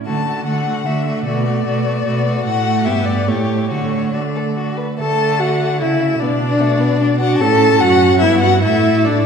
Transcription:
0.06 0.42 D3 soft
0.06 0.27 A3 soft
0.06 0.26 F#4 soft
0.06 0.44 A5 medium
0.26 0.47 A3 soft
0.26 0.46 F#4 soft
0.47 0.82 D3 soft
0.47 0.67 A3 soft
0.47 0.66 F#4 soft
0.47 0.88 F#5 medium
0.67 0.87 A3 soft
0.67 0.85 F#4 soft
0.86 1.22 D3 soft
0.86 1.07 A3 soft
0.86 1.06 F#4 soft
0.86 1.25 E5 medium
1.07 1.26 A3 soft
1.07 1.25 F#4 soft
1.26 1.61 B2 soft
1.26 1.46 A3 soft
1.26 1.44 F#4 soft
1.26 2.43 D5 medium
1.45 1.65 A3 soft
1.45 1.65 F#4 soft
1.65 2.01 B2 soft
1.65 1.85 A3 soft
1.65 1.85 F#4 soft
1.85 2.05 A3 soft
1.85 2.05 F#4 soft
2.06 2.41 B2 medium
2.06 2.24 A3 soft
2.06 2.25 F#4 soft
2.25 2.45 A3 soft
2.25 2.46 F#4 soft
2.45 2.88 A2 soft
2.45 2.88 A3 soft
2.45 2.87 F#4 soft
2.45 2.86 F#5 medium
2.85 3.29 G2 soft
2.85 3.29 B3 soft
2.85 3.27 G4 soft
2.85 3.07 E5 medium
3.05 3.30 D5 medium
3.27 3.72 A2 soft
3.27 3.69 A3 soft
3.27 3.70 G4 soft
3.27 3.69 C#5 medium
3.69 4.79 D3 soft
3.69 4.12 A3 soft
3.69 4.13 F#4 soft
3.69 4.15 C#5 soft
4.13 4.78 A3 soft
4.13 4.22 F#4 soft
4.13 4.79 D5 soft
4.36 4.44 A4 soft
4.56 4.79 F#4 soft
4.77 4.99 B4 soft
5.00 5.83 D3 soft
5.00 6.17 A3 soft
5.00 5.41 A4 medium
5.00 5.42 A5 medium
5.39 5.80 F#4 medium
5.39 5.81 F#5 medium
5.81 6.21 C#3 soft
5.81 6.20 E4 medium
5.81 6.21 E5 medium
6.20 7.39 B2 medium
6.20 6.30 B3 soft
6.20 7.19 D4 medium
6.20 7.20 D5 medium
6.42 6.62 D4 medium
6.60 6.82 A3 medium
6.80 7.00 B3 medium
7.01 7.09 D4 medium
7.20 7.42 D4 medium
7.20 7.42 F#4 medium
7.20 7.38 F#5 medium
7.39 7.80 A2 medium
7.39 8.23 C#4 medium
7.39 7.80 A4 medium
7.39 7.82 A5 medium
7.80 8.23 F#2 medium
7.80 8.21 F#4 medium
7.80 8.19 F#5 medium
8.20 8.65 G2 medium
8.20 8.62 B3 medium
8.20 8.42 E4 medium
8.20 8.40 E5 medium
8.41 8.62 F#4 medium
8.41 8.62 F#5 medium
8.63 9.25 A2 medium
8.63 9.25 A3 medium
8.63 9.07 E4 medium
8.63 9.06 E5 medium
9.05 9.25 D4 medium
9.05 9.25 D5 medium

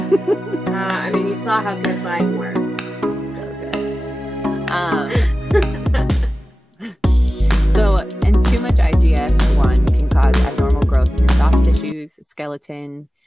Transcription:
0.00 2.99 B2 medium
0.00 0.35 F#3 medium
0.00 2.99 F#3 medium
0.00 0.35 B3 medium
0.00 0.36 D#4 medium
0.00 2.99 D#4 medium
0.00 0.36 F#4 medium
0.00 2.99 B4 medium
0.00 2.99 F#5 medium
0.67 0.93 F#3 medium
0.67 0.93 B3 medium
0.67 0.93 D#4 medium
0.67 0.93 F#4 medium
0.90 finger snap loud
1.13 1.53 F#3 loud
1.13 1.54 B3 medium
1.13 1.54 D#4 medium
1.13 1.54 F#4 loud
1.85 2.04 F#3 medium
1.85 2.05 B3 medium
1.85 2.05 D#4 medium
1.85 2.05 F#4 medium
1.85 finger snap loud
2.20 2.40 F#3 medium
2.20 2.40 B3 medium
2.20 2.40 D#4 medium
2.20 2.40 G#4 loud
2.55 2.89 F#3 medium
2.55 2.89 B3 medium
2.55 2.89 D#4 medium
2.55 2.89 F#4 loud
2.79 finger snap loud
3.03 5.13 C#2 medium
3.03 5.13 C#3 medium
3.03 3.59 G#3 medium
3.03 5.13 G#3 medium
3.03 3.59 C#4 medium
3.03 5.13 E4 medium
3.03 3.59 E4 medium
3.03 5.13 G#4 medium
3.03 3.60 G#4 loud
3.73 4.13 G#3 medium
3.73 4.13 C#4 medium
3.73 4.14 E4 medium
3.73 4.14 G#4 medium
3.73 finger snap loud
4.44 4.71 G#3 medium
4.44 4.71 C#4 medium
4.44 4.71 E4 medium
4.44 4.71 F#4 medium
4.68 finger snap loud
4.92 5.15 G#3 loud
4.92 5.15 C#4 medium
4.92 5.15 E4 medium
4.92 5.15 G#4 loud
5.15 6.09 C2 medium
5.15 6.09 C3 medium
5.15 6.09 G#3 medium
5.15 6.09 D#4 medium
5.15 6.09 D#5 medium
5.15 kick loud
5.51 kick medium
5.62 5.82 C3 medium
5.62 5.82 G#3 medium
5.62 5.83 C4 medium
5.62 5.83 D#4 medium
5.62 5.83 G#4 medium
5.62 finger snap loud
5.86 kick medium
5.98 6.10 C3 medium
5.98 6.10 G#3 medium
5.98 6.10 C4 medium
5.98 6.10 D#4 medium
5.98 6.10 F#4 loud
6.10 kick loud
6.10 snare medium
7.04 7.29 B1 loud
7.04 10.55 F#3 medium
7.04 7.44 F#3 medium
7.04 10.55 B3 medium
7.04 7.44 B3 medium
7.04 10.55 D#4 medium
7.04 7.44 D#4 medium
7.04 7.44 F#4 loud
7.04 kick loud
7.04 closed hi-hat medium
7.04 crash medium
7.16 closed hi-hat soft
7.28 closed hi-hat medium
7.40 7.98 G#1 medium
7.40 closed hi-hat soft
7.51 snare medium
7.51 clap loud
7.51 closed hi-hat medium
7.63 closed hi-hat medium
7.75 8.08 F#3 medium
7.75 8.08 B3 medium
7.75 8.08 D#4 medium
7.75 8.08 F#4 loud
7.75 closed hi-hat medium
7.87 closed hi-hat soft
7.99 closed hi-hat medium
8.10 closed hi-hat medium
8.22 8.55 B1 medium
8.22 kick medium
8.22 closed hi-hat medium
8.34 8.67 F#3 medium
8.34 8.67 B3 medium
8.34 8.67 D#4 medium
8.34 8.67 F#4 medium
8.34 closed hi-hat medium
8.46 snare medium
8.46 clap loud
8.46 closed hi-hat medium
8.57 closed hi-hat medium
8.69 8.86 B1 medium
8.69 kick medium
8.69 closed hi-hat medium
8.81 closed hi-hat soft
8.93 9.18 B1 loud
8.93 9.33 F#3 medium
8.93 9.33 B3 medium
8.93 9.33 D#4 medium
8.93 9.33 F#4 loud
8.93 kick loud
8.93 closed hi-hat medium
9.05 closed hi-hat soft
9.17 closed hi-hat medium
9.29 9.87 G#1 loud
9.29 closed hi-hat soft
9.40 snare medium
9.40 clap loud
9.40 closed hi-hat medium
9.52 closed hi-hat medium
9.64 9.97 F#3 medium
9.64 9.97 B3 medium
9.64 9.97 D#4 medium
9.64 9.97 F#4 medium
9.64 kick medium
9.64 closed hi-hat medium
9.76 closed hi-hat medium
9.87 kick loud
9.87 closed hi-hat medium
9.99 closed hi-hat soft
10.11 10.44 B1 medium
10.11 kick medium
10.11 closed hi-hat medium
10.23 10.56 F#3 medium
10.23 10.56 B3 medium
10.23 10.56 D#4 medium
10.23 10.56 A4 medium
10.23 closed hi-hat medium
10.35 snare medium
10.35 clap loud
10.35 closed hi-hat medium
10.47 closed hi-hat medium
10.58 10.75 C#2 loud
10.58 11.92 E3 medium
10.58 11.34 G#3 medium
10.58 11.92 G#3 medium
10.58 11.34 C#4 medium
10.58 11.92 C#4 medium
10.58 11.34 E4 medium
10.58 11.34 G#4 loud
10.58 kick medium
10.58 closed hi-hat medium
10.70 closed hi-hat soft
10.82 11.07 C#2 loud
10.82 kick loud
10.82 closed hi-hat medium
10.94 closed hi-hat soft
11.06 closed hi-hat medium
11.18 11.76 B1 loud
11.18 closed hi-hat soft
11.29 snare medium
11.29 clap loud
11.29 closed hi-hat medium
11.41 closed hi-hat medium
11.53 11.86 G#3 medium
11.53 11.86 C#4 medium
11.53 11.86 E4 medium
11.53 11.86 F#4 medium
11.53 closed hi-hat medium
11.65 closed hi-hat medium
11.76 closed hi-hat medium
11.88 closed hi-hat medium

